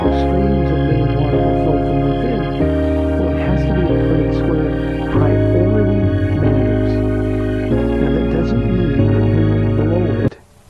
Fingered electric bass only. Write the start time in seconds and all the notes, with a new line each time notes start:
0.05 C#2
0.91 A#1
1.35 G#1
2.62 D#2
3.47 C2
3.89 A#1
5.16 G#1
6.02 F#1
6.45 G#1
7.72 A#1
8.56 G#1
8.98 G#1